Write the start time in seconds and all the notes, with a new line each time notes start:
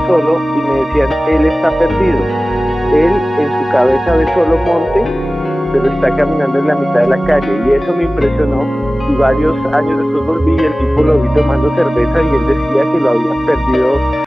Already playing: C3 A#3 C4 D#4 A#4 D5 A#5 D6
0.72 A#1
0.91 A#1
1.10 C2 D#4 A#4 D5 D#5 G5
1.31 C2 C5 D#5
1.50 D5
1.70 F1 A#4 D5
1.88 G#1 G#2 F#3 G#3 B3 F#4 A#4 G#5
1.93 A#4
2.29 B3
2.50 F#1
2.69 F#4
3.88 B1
4.08 B1 F5 G#5
4.27 A#1 B3 F#4 A#4 C#5 F5
4.47 A#1
4.66 A#4 B4 D#5
4.86 F1 G#4 B4
5.04 D#1 D#3 F#3 C#4 F4 F5 C#6
5.08 F#4
5.45 F#3
5.65 D#1
5.84 C#4
7.03 D#1
7.23 D#1
7.42 F1 F#3 C#4 F4
7.63 F1
7.82 F4
8.02 G#1
8.19 A#1 A#2 G#3 A#3 C#4 G#4 C5 C6
8.24 C5
8.61 C#4
8.81 G#1
9.00 G#4
10.19 D#2
10.39 D#2
10.58 C#2 C#4 G#4 C5
10.78 C#2
10.96 C2 C3 A#3 C4 D#4 A#5 D6
11.00 C5
11.07 D5
11.37 C4 D5
11.77 D#4
11.97 A#1
12.16 A#4
13.35 A#1
13.55 A#1
13.74 C2 D#4 A#4 D5
13.94 C2
14.13 D5